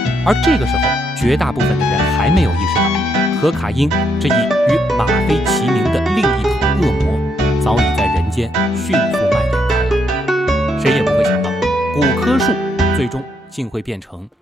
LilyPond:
<<
  \new Staff \with { instrumentName = "Fiddle" } { \time 3/4 \key e \dorian \tempo 4 = 155 e''8 fis''8 g''8 g''4. | r4. gis''8 a''8 gis''8 | g''8 b''8 cis'''8 g''4~ g''16 r16 | r2. |
r2. | r2. | r2. | r2. |
r2. | r2. | r2. | r2. | }
  \new Staff \with { instrumentName = "Resonator guitar played with a steel bar" } { \time 3/4 \key e \dorian r2. | r2. | r2. | r2 e''8 d''8 |
cis''8 b'8 a'8 gis'8 g'8 fis'8 | e'8 fis'8 g'8 gis'8 g'8 a'8~ | a'4 r4 fis''8 a''8 | r2 e''8 d''8 |
cis''8 b'8 a'8 gis'8 g'8 fis'8 | cis''8 e'8 a'8 d''8 cis''8 a'8 | b'4 a'8 fis'8 g'8. r16 | g'8 r2 r8 | }
  \new Staff \with { instrumentName = "Mandolin" } { \time 3/4 \key e \dorian r4 <b e' b' g''>16 r8. <b e' b' g''>16 r8. | r4 <a fis' d'' fis''>16 r8. <a fis' d'' fis''>16 r8. | r4 <b e' b' g''>16 r8. <b e' b' g''>16 r8. | r4 <b e' b' g''>16 r8. <b e' b' g''>16 r8. |
r4 <b e' b' g''>16 r8. <b e' b' g''>16 r8. | r4 <b e' b' g''>16 r8. <b e' b' g''>16 r8. | r4 <a fis' d'' fis''>16 r8. <a fis' d'' fis''>16 r8. | r4 <b e' b' g''>16 r8. <b e' b' g''>16 r8. |
r4 <b e' b' g''>16 r8. <b e' b' g''>16 r8. | r4 <a fis' d'' fis''>16 r8. <a fis' d'' fis''>16 r8. | r4 <b e' b' g''>16 r8. <b e' b' g''>16 r8. | <b e' b' g''>8 r2 r8 | }
  \new Staff \with { instrumentName = "Steel-string acoustic guitar" } { \time 3/4 \key e \dorian << { r2. | r4 <a d' fis'>4 <d a d' fis'>4 | r4 <e g b e'>8 <b e'>8 <e g b e'>8 <b e'>8 | r4 <e g b e'>4 <e g b e'>8 <b e'>8 |
r4 <e g b e'>8 <b e'>8 <e g b e'>4 | r2. | r4 <a d' fis'>4 <d a d' fis'>4 | r4 <e g b e'>8 <b e'>8 <e g b e'>8 <b e'>8 |
r2. | r2. | r4 <e g b e'>4 <e g b e'>4 | <e, b, e g b e'>8 r2 r8 | } \\ { b,4 b,4 cis4 | d2 r4 | e,2 r4 | e,2 r4 |
b,2 r4 | e,4 b,4 cis4 | d2 r4 | e,2 r4 |
b,4 b,4 cis4 | d4 g,4 fis,4 | e,2 r4 | r2. | } >> }
  \new Staff \with { instrumentName = "Upright bass" } { \clef bass \time 3/4 \key e \dorian b,,2. | d,4 cis,4 d,4 | e,2. | e,2. |
b,,2. | e,4 b,,4 cis,4 | d,4 cis,4 d,4 | e,2. |
b,,2. | d,2. | e,2. | e,8 r2 r8 | }
>>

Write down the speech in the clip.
而这个时候，绝大部分的人还没有意识到，可卡因这一与吗啡齐名的另一头恶魔，早已在人间迅速蔓延开来。谁也不会想到，古柯树最终竟会变成。